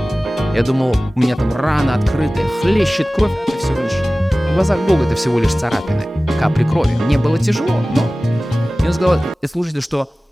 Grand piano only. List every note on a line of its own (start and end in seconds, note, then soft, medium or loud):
0.00 0.16 F3 medium
0.00 0.16 A#3 medium
0.00 0.16 D#4 medium
0.00 0.16 G#4 medium
0.00 0.16 C5 medium
0.25 0.33 F3 medium
0.25 0.33 A#3 medium
0.25 0.33 D#4 medium
0.25 0.34 G#4 medium
0.25 0.34 C5 medium
0.37 1.02 F3 medium
0.37 1.03 A#3 medium
0.37 1.03 D#4 medium
0.37 1.03 G#4 medium
0.37 1.03 A#4 medium
1.38 1.65 F3 medium
1.38 1.65 A#3 medium
1.38 1.66 D#4 medium
1.38 1.66 G#4 medium
1.38 1.66 C5 medium
1.79 2.05 F3 medium
1.79 2.05 A#3 medium
1.79 2.06 D#4 medium
1.79 2.07 G#4 medium
1.79 2.07 D#5 loud
2.07 2.97 F3 medium
2.07 2.97 A#3 medium
2.07 2.98 D#4 medium
2.07 2.98 G#4 medium
2.07 2.98 C#5 medium
3.63 4.08 F3 medium
3.63 4.08 A#3 medium
3.63 4.08 D#4 medium
3.63 4.08 G#4 medium
3.63 4.08 C#5 medium
4.32 4.66 F3 medium
4.32 4.66 A#3 medium
4.32 4.66 D#4 medium
4.32 4.66 G#4 medium
4.32 4.66 C#5 medium
4.75 4.83 F3 medium
4.75 4.83 A#3 medium
4.75 4.83 D#4 medium
4.75 4.84 G#4 medium
4.75 4.84 D#5 medium
4.88 5.53 F3 medium
4.88 5.53 A#3 medium
4.88 5.53 D#4 medium
4.88 5.53 G#4 medium
4.88 5.53 C#5 medium
5.87 6.15 F3 medium
5.87 6.15 A#3 medium
5.87 6.15 D#4 medium
5.87 6.15 G#4 medium
5.87 6.15 D#5 medium
6.28 6.65 F3 medium
6.28 6.66 A#3 medium
6.28 6.66 D#4 medium
6.28 6.66 G#4 medium
6.28 6.66 C#5 loud
6.28 6.54 D#5 medium
6.57 6.83 G#5 medium
6.99 7.35 F3 medium
6.99 7.35 A#3 medium
6.99 7.35 D#4 medium
6.99 7.35 G#4 medium
6.99 7.36 C#5 loud
7.55 7.63 F3 medium
7.55 7.63 A#3 medium
7.55 7.64 D#4 medium
7.55 7.64 G#4 medium
7.55 7.64 A#4 medium
7.68 7.87 F3 medium
7.68 7.87 A#3 medium
7.68 7.87 D#4 medium
7.68 7.87 G#4 medium
7.68 7.88 C5 medium
7.68 7.83 A#5 medium
7.84 7.96 G5 medium
7.96 8.70 F3 medium
7.96 8.70 A#3 medium
7.96 8.70 D#4 medium
7.96 8.70 G#4 medium
7.96 8.52 C#5 medium
7.96 8.23 G#5 medium
8.24 8.39 D#5 medium
8.40 8.52 C5 medium
8.53 8.68 C#5 medium
8.69 8.80 C5 medium
8.79 9.14 F3 medium
8.79 9.13 A#3 medium
8.79 9.14 D#4 medium
8.79 8.97 G#4 medium
8.79 8.96 A#4 medium
8.79 9.14 C#5 medium
8.98 9.09 G#4 medium
9.11 9.24 F#4 medium
9.22 9.34 F3 medium
9.22 9.34 A#3 medium
9.22 9.34 D#4 medium
9.22 9.34 G#4 medium
9.22 9.34 C#5 medium
9.27 9.34 A#4 medium